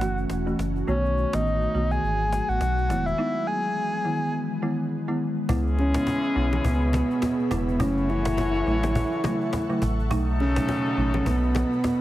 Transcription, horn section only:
5.49 7.47 E3 medium
5.49 7.47 G#3 medium
5.49 7.47 C#4 medium
5.49 7.47 G#4 loud
7.80 9.78 A3 medium
7.80 9.78 C#4 medium
7.80 9.78 F#4 loud
7.80 9.78 C#5 loud
10.11 11.80 F#3 medium
10.11 11.80 A3 medium
10.11 11.80 D#4 loud
10.11 11.80 A4 loud

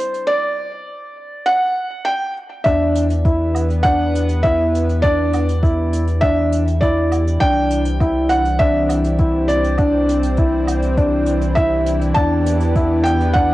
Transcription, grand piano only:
2.66 3.04 D4 loud
3.25 3.63 E4 medium
3.85 4.23 D4 medium
4.44 4.82 E4 medium
5.04 5.41 D4 loud
5.63 6.01 E4 medium
6.22 6.60 D4 medium
6.82 7.20 E4 medium
7.41 7.79 D4 loud
8.01 8.39 E4 medium
8.60 8.98 D4 medium
9.19 9.57 E4 medium
9.78 10.16 D4 medium
10.38 10.76 E4 medium
10.97 11.35 D4 medium
11.57 11.95 E4 medium
12.16 12.54 D4 medium
12.76 13.14 E4 medium
13.35 13.54 D4 medium

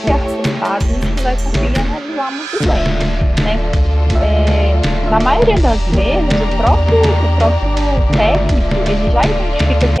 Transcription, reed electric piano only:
0.04 1.48 A3 medium
0.04 1.50 E4 medium
0.09 1.51 G4 medium
0.09 1.53 C#5 medium
1.53 1.64 A3 medium
1.53 1.65 E4 medium
1.53 1.65 G4 medium
1.57 1.66 C#5 medium
2.60 3.72 D3 loud
2.60 3.73 A3 medium
2.66 3.75 F4 medium
2.66 3.76 E5 loud
4.07 4.98 D3 medium
4.07 4.99 A3 medium
4.13 5.01 F4 medium
4.13 5.02 E5 loud
5.03 5.54 D3 loud
5.03 5.55 A3 medium
5.03 5.55 F4 medium
5.07 5.56 E5 loud
5.90 7.34 E3 medium
5.90 7.35 A#3 medium
5.95 7.37 G4 medium
5.95 7.38 D5 loud
7.38 7.49 E3 medium
7.38 7.50 A#3 medium
7.38 7.51 G4 medium
7.43 7.52 D5 medium
8.10 9.90 D3 medium
8.10 9.92 A3 medium
8.15 9.93 F4 medium
8.15 9.94 E5 loud
9.93 9.98 D3 medium

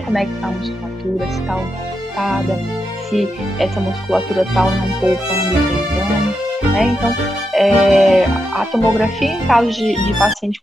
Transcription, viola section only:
0.06 0.98 F3 soft
0.06 0.98 A#4 soft
1.18 2.24 A3 medium
1.18 1.36 C4 medium
1.37 1.55 F4 soft
1.56 1.74 A4 soft
1.74 1.92 C5 soft
1.92 2.10 A4 soft
2.10 2.28 F4 soft
2.28 2.45 C4 medium
2.47 2.65 F4 medium
2.65 2.83 A4 medium
2.84 3.01 C5 soft
3.01 3.19 A4 medium
3.20 3.38 F4 medium
3.39 3.55 A#3 medium
3.39 3.56 D4 medium
3.57 3.74 D4 medium
3.75 3.92 G4 medium
3.92 4.09 A#4 medium
4.10 4.28 G4 medium
4.28 4.46 D4 medium
4.46 4.63 A#3 medium
4.64 4.82 D4 medium
4.82 5.00 G4 medium
5.00 5.18 A#4 medium
5.18 5.36 G4 medium
5.36 5.53 D4 medium
5.54 5.71 D4 medium
5.54 5.71 A#4 medium
5.72 5.79 D4 medium
5.72 5.80 F4 medium
5.91 5.98 D4 medium
6.08 6.25 D4 medium
6.08 6.25 A#4 medium
6.63 6.79 D4 medium
6.63 6.79 A#4 medium
6.81 6.88 D4 soft
6.81 6.88 G4 medium
6.99 7.06 D4 medium
7.17 7.33 D4 medium
7.17 7.33 A#4 medium
7.70 7.87 C4 medium
7.70 7.87 A#4 medium
7.88 7.96 C4 medium
7.88 7.96 G4 medium
8.06 8.14 C4 medium
8.06 8.14 D#4 soft
8.24 8.42 C4 medium
8.24 8.42 A#4 medium
8.81 8.99 C4 medium
8.81 8.99 C5 medium
9.00 9.08 C4 soft
9.00 9.08 A4 soft
9.20 9.28 C4 soft
9.20 9.28 F4 soft
9.39 9.57 C4 medium
9.39 9.56 C5 medium
9.95 10.13 F4 medium
9.95 10.12 A#4 medium
10.13 10.32 D4 medium
10.13 10.32 D5 medium

